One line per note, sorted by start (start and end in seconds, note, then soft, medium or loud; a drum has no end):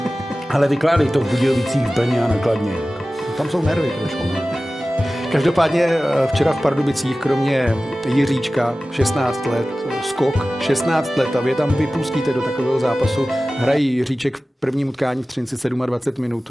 0.00 0.77 G4 medium
0.06 0.30 E3 soft
0.06 0.31 G3 soft
0.06 0.32 B3 medium
0.06 0.33 E4 medium
0.06 bodhran medium
0.19 bodhran soft
0.31 0.49 E3 medium
0.31 0.50 G3 medium
0.31 0.52 B3 medium
0.31 0.53 E4 medium
0.31 bodhran soft
0.51 0.94 E3 medium
0.51 0.96 G3 medium
0.51 0.97 B3 medium
0.51 0.97 E4 medium
0.51 bodhran medium
0.77 bodhran medium
0.96 1.39 E3 medium
0.96 1.41 A3 medium
0.96 1.41 C4 medium
0.96 1.42 G4 medium
0.96 1.21 A4 medium
0.96 bodhran medium
1.22 1.68 C5 medium
1.22 bodhran medium
1.40 1.64 E3 medium
1.40 1.66 A3 soft
1.40 1.67 C4 medium
1.40 1.67 G4 medium
1.40 bodhran medium
1.54 bodhran soft
1.66 1.84 E3 medium
1.66 1.85 A3 medium
1.66 1.87 C4 medium
1.66 1.87 G4 medium
1.66 1.85 E5 medium
1.66 bodhran medium
1.85 2.29 E3 soft
1.85 2.30 A3 soft
1.85 2.31 C4 soft
1.85 2.32 G4 medium
1.85 2.13 F#5 loud
1.85 bodhran medium
2.11 2.33 E5 medium
2.11 bodhran medium
2.30 2.73 D3 medium
2.30 2.76 A3 medium
2.30 2.76 D4 medium
2.30 2.76 F#4 medium
2.30 2.68 A4 medium
2.30 bodhran medium
2.56 bodhran medium
2.66 3.05 A4 medium
2.66 2.70 B4 medium
2.74 3.18 D3 soft
2.74 3.19 A3 medium
2.74 3.20 D4 medium
2.74 3.21 F#4 medium
2.74 bodhran medium
2.88 bodhran soft
3.00 3.07 G4 medium
3.00 bodhran medium
3.05 3.45 A4 medium
3.19 3.43 D3 soft
3.19 3.44 A3 soft
3.19 3.45 D4 soft
3.19 3.46 F#4 medium
3.19 bodhran medium
3.44 3.64 D3 soft
3.44 3.64 A3 soft
3.44 3.65 D4 medium
3.44 3.65 F#4 medium
3.44 bodhran medium
3.63 4.09 A2 medium
3.63 4.08 E3 medium
3.63 4.09 G3 medium
3.63 4.10 C4 medium
3.63 4.11 G4 medium
3.63 3.92 C5 medium
3.63 bodhran medium
3.90 4.37 D5 medium
3.90 bodhran medium
4.08 4.33 E3 soft
4.08 4.34 G3 soft
4.08 4.35 C4 medium
4.08 4.36 G4 medium
4.08 bodhran medium
4.22 bodhran soft
4.34 4.53 E3 soft
4.34 4.54 G3 medium
4.34 4.55 C4 medium
4.34 4.55 G4 medium
4.34 4.56 E5 medium
4.34 bodhran medium
4.54 4.77 E3 medium
4.54 4.79 G3 soft
4.54 4.79 C4 medium
4.54 4.81 G4 soft
4.54 4.82 F#5 medium
4.54 bodhran medium
4.78 4.98 E3 soft
4.78 4.98 G3 soft
4.78 4.99 C4 soft
4.78 4.99 G4 medium
4.78 5.02 E5 medium
4.98 5.43 E2 medium
4.98 5.43 B2 medium
4.98 5.43 E3 medium
4.98 5.44 G3 medium
4.98 5.44 B3 medium
4.98 5.46 G4 medium
4.98 5.27 B4 loud
4.98 bodhran medium
5.24 5.35 D5 medium
5.24 bodhran medium
5.33 5.39 E5 medium
5.38 5.49 D5 medium
5.43 5.67 E3 medium
5.43 5.68 G3 soft
5.43 5.69 B3 soft
5.43 5.70 G4 medium
5.43 5.56 C5 medium
5.43 bodhran medium
5.54 5.72 D5 medium
5.54 bodhran soft
5.68 5.86 E3 medium
5.68 5.87 G3 soft
5.68 5.88 B3 soft
5.68 5.89 G4 medium
5.68 5.90 E5 medium
5.68 bodhran medium
5.87 6.12 E3 soft
5.87 6.13 G3 soft
5.87 6.14 B3 soft
5.87 6.15 G4 soft
5.87 6.14 F#5 medium
5.87 bodhran soft
6.13 6.32 E3 medium
6.13 6.33 G3 medium
6.13 6.34 B3 medium
6.13 6.34 G4 medium
6.13 6.35 E5 medium
6.13 bodhran medium
6.33 6.77 E3 medium
6.33 6.78 A3 medium
6.33 6.79 C4 medium
6.33 6.61 G4 loud
6.33 6.79 G4 medium
6.33 bodhran medium
6.58 6.79 A4 medium
6.58 bodhran medium
6.77 7.01 E3 soft
6.77 7.02 A3 soft
6.77 7.04 C4 medium
6.77 7.03 G4 medium
6.77 7.05 G4 medium
6.77 bodhran soft
6.90 bodhran soft
7.02 7.21 E3 medium
7.02 7.23 A3 medium
7.02 7.23 C4 medium
7.02 7.21 F#4 medium
7.02 7.24 G4 medium
7.22 7.67 E3 medium
7.22 7.67 A3 medium
7.22 7.67 C4 soft
7.22 7.48 G4 medium
7.22 7.69 G4 soft
7.22 bodhran medium
7.47 7.59 A4 medium
7.47 bodhran soft
7.60 7.68 B4 medium
7.66 8.12 A2 medium
7.66 8.10 E3 medium
7.66 8.11 A3 medium
7.66 8.12 C4 medium
7.66 8.13 E4 medium
7.66 8.82 A4 loud
7.66 bodhran medium
7.92 bodhran medium
8.11 8.54 E3 soft
8.11 8.55 A3 medium
8.11 8.57 C4 soft
8.11 8.58 E4 medium
8.11 bodhran medium
8.24 bodhran soft
8.37 bodhran medium
8.55 8.80 E3 soft
8.55 8.81 A3 medium
8.55 8.82 C4 soft
8.55 8.83 E4 medium
8.55 bodhran medium
8.81 9.01 E3 soft
8.81 9.01 A3 medium
8.81 9.02 C4 soft
8.81 9.02 E4 medium
8.81 bodhran medium
9.00 9.46 G2 medium
9.00 9.46 D3 medium
9.00 9.44 G3 medium
9.00 9.46 B3 medium
9.00 9.46 D4 medium
9.00 9.25 G4 medium
9.00 9.47 G4 medium
9.00 bodhran medium
9.26 9.46 G4 medium
9.26 9.45 G4 medium
9.26 9.48 G4 medium
9.26 bodhran medium
9.45 9.90 G3 medium
9.45 9.91 B3 soft
9.45 9.91 D4 medium
9.45 9.92 G4 medium
9.45 9.63 A4 medium
9.45 9.70 A4 medium
9.45 9.71 A4 medium
9.45 bodhran medium
9.64 9.72 B4 soft
9.70 9.89 A4 medium
9.70 9.92 A4 medium
9.70 9.90 A4 medium
9.90 10.35 G3 soft
9.90 10.36 B3 soft
9.90 10.36 D4 medium
9.90 10.14 G4 medium
9.90 10.16 G4 medium
9.90 10.15 G4 soft
9.90 10.36 G4 medium
9.90 bodhran medium
10.16 10.34 A4 medium
10.16 10.37 A4 medium
10.16 10.35 A4 medium
10.34 10.80 G2 medium
10.34 10.81 D3 medium
10.34 10.78 G3 medium
10.34 10.80 B3 medium
10.34 10.81 D4 medium
10.34 10.81 G4 medium
10.34 10.62 B4 medium
10.34 10.63 B4 medium
10.34 10.59 B4 medium
10.34 bodhran medium
10.60 10.67 D5 medium
10.60 10.70 D5 medium
10.60 10.71 D5 medium
10.60 bodhran medium
10.65 10.71 E5 medium
10.70 10.79 D5 medium
10.70 10.80 D5 medium
10.80 11.23 G3 medium
10.80 11.24 B3 medium
10.80 11.26 D4 medium
10.80 11.26 G4 medium
10.80 11.04 E5 medium
10.80 11.05 E5 medium
10.80 11.07 E5 medium
10.80 bodhran medium
11.05 11.27 D5 medium
11.05 11.23 D5 medium
11.05 11.25 D5 medium
11.24 11.69 G3 medium
11.24 11.70 B3 soft
11.24 11.71 D4 medium
11.24 11.71 G4 medium
11.24 11.71 B4 medium
11.24 11.67 B4 medium
11.24 bodhran medium
11.69 12.14 A2 medium
11.69 12.12 E3 medium
11.69 12.13 C4 medium
11.69 12.14 E4 medium
11.69 11.95 A4 medium
11.69 11.87 A4 medium
11.69 11.93 A4 medium
11.69 12.15 A4 medium
11.69 bodhran medium
11.88 11.97 B4 medium
11.95 12.13 A4 medium
11.95 12.16 A4 medium
11.95 bodhran medium
12.13 12.57 E3 medium
12.13 12.58 C4 medium
12.13 12.59 E4 medium
12.13 12.60 A4 medium
12.13 12.38 B4 medium
12.13 12.39 B4 medium
12.13 bodhran medium
12.39 12.58 B4 medium
12.39 12.60 B4 medium
12.58 13.02 E3 soft
12.58 13.03 C4 medium
12.58 13.04 E4 medium
12.58 12.82 A4 medium
12.58 12.83 A4 medium
12.58 12.87 A4 medium
12.58 13.04 A4 medium
12.58 bodhran soft
12.84 13.02 B4 medium
12.84 13.05 B4 medium
13.03 13.48 A2 medium
13.03 13.47 E3 medium
13.03 13.48 C4 medium
13.03 13.49 E4 medium
13.03 13.49 A4 medium
13.03 13.30 C5 medium
13.03 13.28 C5 loud
13.03 13.28 C5 medium
13.03 bodhran medium
13.28 13.50 E5 medium
13.28 13.47 E5 medium
13.28 bodhran medium
13.48 13.78 E3 soft
13.48 13.78 C4 medium
13.48 13.78 E4 medium
13.48 13.78 A4 medium
13.48 13.74 F#5 medium
13.48 13.75 F#5 medium
13.48 13.78 F#5 medium
13.48 bodhran medium
13.73 13.78 E5 loud
13.73 13.78 E5 medium